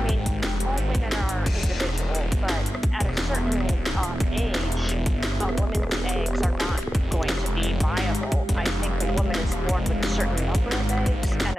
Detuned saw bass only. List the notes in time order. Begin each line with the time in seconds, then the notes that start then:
Already playing: G#1
0.43 F1
0.78 G#1
1.46 E1
2.32 G1
3.00 E1
4.20 E1
5.06 G1
6.95 F1
7.80 G#1
8.49 F1
9.33 E1
9.56 D#1
9.69 F1
10.55 G#1
10.89 G#1
11.40 F1